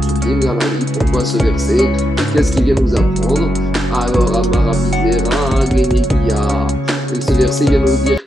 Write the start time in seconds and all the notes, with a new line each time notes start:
Already playing: C#2 C#3 G#3 E4 B4
0.02 closed hi-hat
0.09 closed hi-hat
0.16 closed hi-hat
0.22 C#4, closed hi-hat
0.42 closed hi-hat
0.61 snare, clap, closed hi-hat
0.81 closed hi-hat
0.87 closed hi-hat
0.94 closed hi-hat
1.00 C#2 C#3, kick, closed hi-hat
1.07 closed hi-hat
1.14 closed hi-hat
1.20 closed hi-hat
1.30 closed hi-hat
1.40 C#2 C#4, kick, closed hi-hat
1.59 open hi-hat
1.79 C#5, closed hi-hat
1.99 closed hi-hat
2.18 G#2, snare, clap, closed hi-hat
2.28 closed hi-hat
2.38 C#2, kick, closed hi-hat
2.43 closed hi-hat
2.48 closed hi-hat
2.52 closed hi-hat
2.57 C#2, kick, closed hi-hat
2.77 C#2, kick, closed hi-hat
2.97 F#1 C#3 F#3 A3 F#4 C#5, kick, closed hi-hat
3.16 closed hi-hat
3.23 closed hi-hat
3.29 closed hi-hat
3.36 C#4, closed hi-hat
3.55 closed hi-hat
3.75 snare, clap, closed hi-hat
3.95 closed hi-hat
4.01 closed hi-hat
4.08 closed hi-hat
4.14 F#1 F#3, kick, closed hi-hat
4.21 closed hi-hat
4.27 closed hi-hat
4.34 closed hi-hat
4.44 closed hi-hat
4.53 F#1 C#4, kick, closed hi-hat
4.73 open hi-hat
4.93 F#5, closed hi-hat
5.12 closed hi-hat
5.19 closed hi-hat
5.25 closed hi-hat
5.32 snare, clap, closed hi-hat
5.37 closed hi-hat
5.42 closed hi-hat
5.47 closed hi-hat
5.51 F#1, kick, closed hi-hat
5.56 closed hi-hat
5.61 closed hi-hat
5.66 closed hi-hat
5.71 F#1, kick, closed hi-hat
5.78 closed hi-hat
5.84 closed hi-hat
5.91 F#1, kick, closed hi-hat
5.97 closed hi-hat
6.04 closed hi-hat
6.10 C#2 C#3 E3 B3 G#4 C#5, kick, closed hi-hat
6.30 closed hi-hat
6.36 closed hi-hat
6.43 closed hi-hat
6.49 C#4, closed hi-hat
6.69 closed hi-hat
6.89 snare, clap, closed hi-hat
7.08 closed hi-hat
7.15 closed hi-hat
7.21 closed hi-hat
7.28 C#2 C#3, kick, closed hi-hat
7.34 closed hi-hat
7.41 closed hi-hat
7.47 closed hi-hat
7.57 closed hi-hat
7.67 C#2 C#4, kick, closed hi-hat
7.87 open hi-hat
8.06 C#5, closed hi-hat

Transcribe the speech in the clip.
psukim, la pourquoi ce verset Qu'est-ce qu'il vient nous apprendre? Alors, Amarabizera, Genegia. Ce verset vient nous dire